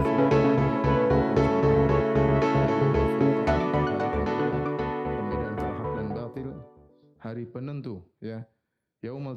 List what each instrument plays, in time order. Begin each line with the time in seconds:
Already playing: woodwind section C#3 A3 E4
0.05 grand piano A3 C#4 E4 A4
0.18 analog synth bass C#3, analog polysynth B4
0.31 analog synth bass C#2, grand piano A3 C#4 E4 A4
0.44 analog synth bass C#3
0.57 analog synth bass C#2, grand piano A3 C#4 E4 A4, analog polysynth A4
0.84 analog synth bass C#2, grand piano A3 C#4 E4 A4, analog polysynth B4
1.10 analog synth bass C#2, grand piano A3 C#4 E4 F#4
1.36 analog synth bass C#2, grand piano A3 C#4 E4 A4, woodwind section F#4, analog polysynth A4
1.63 analog synth bass C#2, grand piano A3 C#4 E4 A4, analog polysynth A4
1.76 analog synth bass C#2
1.89 analog synth bass C#2, grand piano A3 C#4 E4 A4, analog polysynth C#5
2.15 analog synth bass C#2, grand piano A3 C#4 E4 A4
2.28 analog synth bass C#2, analog polysynth E5
2.42 grand piano A3 C#4 E4 A4
2.55 analog synth bass C#2
2.68 grand piano A3 C#4 E4 A4
2.81 analog synth bass C#3
2.94 analog synth bass C#2, grand piano A3 C#4 E4 A4
3.21 analog synth bass C#3, grand piano A3 C#4 E4 A4
3.47 analog synth bass D2, woodwind section D3 B3 F#4, grand piano B3 D4 F#4 A4, analog polysynth E5, synth pluck F#5
3.60 synth pluck D6
3.73 analog synth bass D2, grand piano B3 D4 F#4 A4, analog polysynth D5, synth pluck B5
3.87 synth pluck F#6
4.00 grand piano B3 D4 F#4 A4, analog polysynth D5, synth pluck F#5
4.13 analog synth bass D2, synth pluck D6
4.26 grand piano B3 D4 F#4 A4
4.39 analog synth bass D3, analog polysynth B4, synth pluck F#6
4.52 analog synth bass D2, grand piano B3 D4 F#4 A4
4.66 analog synth bass D3, synth pluck D6
4.78 analog synth bass D2, grand piano B3 D4 F#4 A4, analog polysynth A4, synth pluck B5
5.05 analog synth bass D2, grand piano B3 D4 F#4 A4, analog polysynth B4
5.31 analog synth bass D2, grand piano B3 D4 F#4 A4, synth pluck B5
5.45 synth pluck F#6
5.57 analog synth bass D2, grand piano B3 D4 F#4 A4, analog polysynth D5, synth pluck F#5
5.71 synth pluck D6
5.84 analog synth bass D2, grand piano B3 D4 F#4 A4, analog polysynth B4, synth pluck B5
5.97 analog synth bass D2, synth pluck F#6
6.10 analog synth bass D2, grand piano B3 D4 F#4 A4, analog polysynth B4, synth pluck F#5
6.23 synth pluck D6
6.36 analog synth bass D2, grand piano B3 D4 F#4 A4
6.50 analog synth bass D2, analog polysynth D5, synth pluck F#6
6.63 grand piano B3 D4 F#4 A4
6.76 analog synth bass D2, synth pluck D6
6.89 grand piano B3 D4 F#4 B4, synth pluck B5
7.02 analog synth bass D3
7.15 analog synth bass D2, grand piano B3 D4 F#4 A4
7.42 analog synth bass D3, grand piano B3 D4 F#4 B4